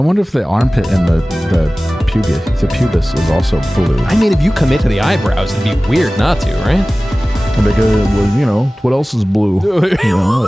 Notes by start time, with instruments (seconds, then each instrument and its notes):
0.60 analog synth bass E1, string section E3 G3 E4 F#4 B4, grand piano G3 B3 E4 F#4, supersaw synth G3 E4 F#4 B4 E5, kalimba E5, analog synth lead E5, kick, closed hi-hat, riser
0.73 analog synth bass E1, closed hi-hat
0.84 analog synth bass E1, open hi-hat, high woodblock
0.96 supersaw synth G3 E4 F#4 B4 E5, analog synth lead E5, closed hi-hat
1.07 analog synth bass E1, kalimba B4, kick, closed hi-hat
1.19 supersaw synth G3 E4 F#4 B4 E5, analog synth lead E5, closed hi-hat
1.29 analog synth bass E2, grand piano G3 B3 E4 F#4, supersaw synth G3 E4 F#4 B4 G5, analog synth lead G5, open hi-hat
1.42 closed hi-hat
1.54 analog synth bass E1, supersaw synth G3 E4 F#4 B4 F#5, kalimba B4, analog synth lead F#5, kick, closed hi-hat
1.65 supersaw synth G3 E4 F#4 B4 E5, analog synth lead E5, closed hi-hat
1.77 analog synth bass E2, open hi-hat
1.89 supersaw synth G3 E4 F#4 B4 D5, analog synth lead D5, closed hi-hat
2.00 analog synth bass E1, kalimba A4, kick, closed hi-hat
2.12 supersaw synth G3 E4 F#4 B4 E5, analog synth lead E5, closed hi-hat, high woodblock
2.24 analog synth bass E2, supersaw synth G3 E4 F#4 B4 E5, kalimba B4, analog synth lead E5, open hi-hat
2.35 closed hi-hat
2.46 analog synth bass C2, grand piano C3 C4 D4 E4 G4, string section C3 C4 D4, supersaw synth G3 D4 E4 C5 E5, kalimba D5, analog synth lead E5, kick, closed hi-hat
2.58 analog synth bass C2, closed hi-hat
2.70 analog synth bass C2, kalimba E5, open hi-hat, high woodblock
2.82 supersaw synth G3 D4 E4 C5 E5, analog synth lead E5, closed hi-hat
2.93 analog synth bass C2, kick, closed hi-hat
3.05 supersaw synth G3 D4 E4 C5 E5, analog synth lead E5, closed hi-hat
3.15 analog synth bass G1, grand piano C3 C4 D4 E4 G4, supersaw synth G3 D4 E4 C5 A5, analog synth lead A5, open hi-hat
3.28 closed hi-hat
3.40 analog synth bass C2, supersaw synth G3 D4 E4 C5 G5, analog synth lead G5, kick, closed hi-hat
3.51 supersaw synth G3 D4 E4 C5 E5, analog synth lead E5, closed hi-hat
3.63 analog synth bass G1, open hi-hat
3.75 supersaw synth G3 D4 E4 C5 D5, analog synth lead D5, closed hi-hat
3.86 analog synth bass C2, kick, closed hi-hat
3.98 supersaw synth G3 D4 E4 C5 E5, analog synth lead E5, closed hi-hat, high woodblock
4.10 analog synth bass G1, supersaw synth G3 D4 E4 C5 E5, analog synth lead E5, open hi-hat
4.21 closed hi-hat, high woodblock
4.32 analog synth bass G1, grand piano G2 B3 D4 E4 G4, string section G3 A4 B4, supersaw synth G3 D4 E4 B4 E5, kalimba E5, analog synth lead E5, kick, closed hi-hat
4.45 analog synth bass G1, closed hi-hat
4.56 analog synth bass G1, open hi-hat, high woodblock
4.68 supersaw synth G3 D4 E4 B4 E5, analog synth lead E5, closed hi-hat
4.73 kalimba C5
4.79 analog synth bass G1, kalimba B4, kick, closed hi-hat
4.91 supersaw synth G3 D4 E4 B4 E5, analog synth lead E5, closed hi-hat
5.02 grand piano G2 B3 D4 E4 G4, analog synth bass G2, supersaw synth G3 D4 E4 B4 A5, analog synth lead A5, open hi-hat
5.14 closed hi-hat
5.25 analog synth bass G1, grand piano G2 B3 D4 E4 G4, supersaw synth G3 D4 E4 B4 E5, kalimba B4, analog synth lead E5, kick, closed hi-hat
5.38 closed hi-hat
5.49 analog synth bass G2, open hi-hat
5.61 supersaw synth G3 D4 E4 B4 E5, analog synth lead E5, closed hi-hat
5.72 analog synth bass G1, kalimba A4, kick, closed hi-hat
5.84 supersaw synth G3 D4 E4 B4 E5, analog synth lead E5, closed hi-hat, high woodblock
5.94 grand piano G2 B3 D4 E4 G4, analog synth bass G2, supersaw synth G3 D4 E4 B4 A5, kalimba B4, analog synth lead A5, open hi-hat
6.07 closed hi-hat
6.18 analog synth bass A1, grand piano G2 B3 D4 E4 G4, supersaw synth G3 D4 E4 B4 E5, string section A3 G4, kalimba D5, analog synth lead E5, kick, closed hi-hat
6.31 analog synth bass A1, closed hi-hat
6.42 analog synth bass A1, kalimba E5, kick, open hi-hat, high woodblock
6.54 supersaw synth G3 D4 E4 B4 E5, analog synth lead E5, closed hi-hat
6.64 analog synth bass A1, grand piano G2 B3 D4 E4 G4, supersaw synth G3 D4 E4 B4 E5, analog synth lead E5, kick, closed hi-hat
6.77 closed hi-hat
6.89 analog synth bass A2, kick, open hi-hat
7.00 supersaw synth G3 D4 E4 B4 E5, analog synth lead E5, closed hi-hat
7.11 analog synth bass A1, grand piano G2 B3 D4 E4 G4, supersaw synth G3 D4 E4 B4 E5, analog synth lead E5, kick, closed hi-hat
7.24 kick, closed hi-hat
7.34 grand piano G2 B3 D4 E4 G4, analog synth bass A2, supersaw synth G3 D4 E4 B4 E5, analog synth lead E5, kick, open hi-hat
7.47 kick, closed hi-hat
7.57 analog synth bass A1, grand piano G2 B3 D4 E4 G4, supersaw synth G3 D4 E4 B4 E5, analog synth lead E5, kick, closed hi-hat
7.70 kick, closed hi-hat, high woodblock
7.81 analog synth bass A1, grand piano G2 B3 D4 E4 G4, supersaw synth G3 D4 E4 B4 E5, analog synth lead E5, kick, open hi-hat
7.93 kick, closed hi-hat, high woodblock
8.04 analog synth bass E1, string section E3 E4 F#4 G4 B4, grand piano G3 B3 E4 F#4, supersaw synth G3 E4 F#4 B4 E5, analog synth lead E5, kalimba G5, kick, crash